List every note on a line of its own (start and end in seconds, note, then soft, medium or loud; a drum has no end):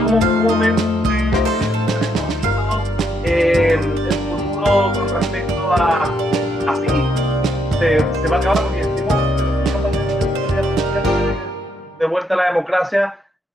0.00 0.20 C2 medium
0.00 0.20 F3 medium
0.00 0.21 A3 medium
0.00 0.22 D#4 medium
0.00 0.47 D#4 medium
0.00 0.22 F4 medium
0.00 0.76 A4 medium
0.00 0.23 C5 medium
0.08 1.88 A3 medium
0.08 shaker medium
0.21 1.01 F2 loud
0.21 2.46 F3 medium
0.21 1.03 A3 medium
0.21 1.03 D#4 medium
0.21 1.04 F4 medium
0.21 1.04 C5 medium
0.21 0.48 F5 loud
0.21 kick loud
0.21 shaker medium
0.49 1.03 D#4 medium
0.49 0.88 D#5 medium
0.49 shaker medium
0.63 shaker medium
0.77 1.32 A4 medium
0.77 snare loud
0.77 shaker medium
1.04 1.43 C2 medium
1.04 1.58 D#4 medium
1.04 1.18 D#5 medium
1.04 kick medium
1.04 shaker soft
1.18 shaker medium
1.32 2.14 A3 medium
1.32 2.15 D#4 medium
1.32 2.15 F4 medium
1.32 1.45 G4 medium
1.32 2.15 C5 medium
1.32 kick loud
1.32 snare medium
1.45 1.86 A4 medium
1.45 1.59 C5 medium
1.59 2.12 A1 loud
1.59 2.14 D#4 medium
1.59 snare medium
1.74 1.87 A4 medium
1.87 2.48 A4 medium
1.87 2.27 C5 medium
1.87 snare medium
2.01 snare medium
2.15 2.41 D2 medium
2.15 2.49 D#4 medium
2.15 snare loud
2.29 snare medium
2.43 3.23 G1 medium
2.43 4.63 G2 medium
2.43 3.25 G3 medium
2.43 3.26 F4 medium
2.43 3.26 A#4 medium
2.43 2.70 F5 medium
2.43 kick loud
2.43 shaker medium
2.71 3.54 A#3 medium
2.71 3.10 D5 medium
2.71 shaker medium
2.85 shaker soft
2.98 3.81 G4 medium
2.98 snare loud
2.98 shaker medium
3.27 3.52 D2 medium
3.27 4.09 D4 medium
3.27 3.40 D5 medium
3.27 kick medium
3.27 shaker soft
3.40 shaker soft
3.54 4.34 G1 loud
3.54 4.36 G3 medium
3.54 4.93 A#3 medium
3.54 4.37 F4 medium
3.54 4.38 A#4 medium
3.54 kick medium
3.54 shaker medium
3.70 3.82 C5 medium
3.82 4.37 G4 medium
3.82 shaker soft
3.97 4.10 D5 medium
4.10 5.46 D4 medium
4.10 4.50 D5 medium
4.10 snare loud
4.10 shaker medium
4.38 4.63 D2 medium
4.38 5.20 G4 medium
4.38 shaker soft
4.53 shaker soft
4.64 5.45 G1 loud
4.64 6.87 G2 medium
4.64 5.47 G3 medium
4.64 5.47 F4 medium
4.64 5.48 A#4 medium
4.64 4.92 F5 medium
4.64 kick loud
4.64 shaker medium
4.94 5.76 A#3 medium
4.94 5.33 D5 medium
4.94 shaker medium
5.08 shaker medium
5.21 6.04 G4 medium
5.21 snare loud
5.21 shaker medium
5.48 5.87 D2 medium
5.48 6.30 D4 medium
5.48 5.62 D5 medium
5.48 kick medium
5.48 shaker soft
5.75 6.58 G3 medium
5.75 7.14 A#3 medium
5.75 6.59 F4 medium
5.75 6.59 A4 medium
5.75 kick loud
5.75 shaker medium
5.91 6.04 C5 medium
6.04 6.56 A#1 medium
6.04 6.59 G4 medium
6.04 shaker soft
6.19 6.32 D5 medium
6.31 6.93 D4 medium
6.31 6.72 A#4 medium
6.31 snare loud
6.31 shaker medium
6.60 6.86 G1 medium
6.60 7.42 G4 medium
6.60 shaker soft
6.75 shaker soft
6.86 7.68 C2 medium
6.86 9.08 C3 medium
6.86 7.69 A#3 medium
6.86 7.70 D#4 medium
6.86 7.70 C5 medium
6.86 7.15 D#5 medium
6.86 kick loud
6.86 shaker medium
7.15 7.97 A#3 medium
7.15 7.55 D5 medium
7.15 shaker medium
7.43 8.26 G4 medium
7.43 snare loud
7.43 shaker medium
7.71 7.97 G1 medium
7.71 8.53 D#4 medium
7.71 7.85 D5 medium
7.71 kick medium
7.71 shaker soft
7.97 8.79 C2 loud
7.97 8.80 A#3 medium
7.97 9.37 A#3 medium
7.97 8.81 D#4 medium
7.97 8.81 C5 medium
7.97 kick loud
7.97 shaker medium
8.14 8.27 C5 medium
8.26 8.81 G4 medium
8.26 shaker medium
8.41 8.54 D5 medium
8.41 shaker medium
8.54 9.91 D#4 medium
8.54 8.94 D5 medium
8.54 snare loud
8.54 shaker medium
8.82 9.08 G1 medium
8.82 9.65 G4 medium
8.82 shaker medium
8.97 shaker soft
9.09 9.89 C2 loud
9.09 11.04 C3 medium
9.09 9.92 A#3 medium
9.09 9.92 D#4 medium
9.09 9.17 C#5 medium
9.09 9.37 D#5 medium
9.09 kick loud
9.09 shaker medium
9.18 9.96 D5 medium
9.38 10.21 A#3 medium
9.38 9.78 D5 medium
9.38 shaker medium
9.65 10.49 G4 medium
9.65 snare loud
9.65 shaker medium
9.92 10.32 G1 medium
9.92 10.75 D#4 medium
9.92 10.07 D5 medium
9.92 kick medium
9.92 shaker soft
10.08 snare soft
10.21 11.03 A#3 medium
10.21 11.05 A#3 medium
10.21 11.04 D#4 medium
10.21 11.04 G4 medium
10.21 kick loud
10.21 shaker medium
10.35 10.48 C5 medium
10.49 11.01 F1 medium
10.49 11.06 G4 medium
10.49 kick medium
10.49 shaker medium
10.63 10.76 D5 medium
10.76 11.04 D#4 medium
10.76 11.03 A#4 medium
10.76 snare loud
10.76 shaker medium
11.04 11.31 G1 medium
11.04 11.26 G2 medium
11.04 11.27 D3 medium
11.04 11.27 F3 medium
11.04 11.31 G3 medium
11.04 11.27 A#3 loud
11.04 11.28 D4 medium
11.04 11.30 F4 medium
11.04 11.28 G4 medium
11.04 11.30 A#4 loud
11.04 11.31 A#4 medium
11.04 kick loud
11.04 crash medium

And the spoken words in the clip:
¿Cómo, cómo ven ustedes, eh, súper en cortito, eh, el futuro con respecto a, así, se, se, va a acabar? Porque decimos, si nos fijamos al menos de la historia reciente de vuelta a la democracia,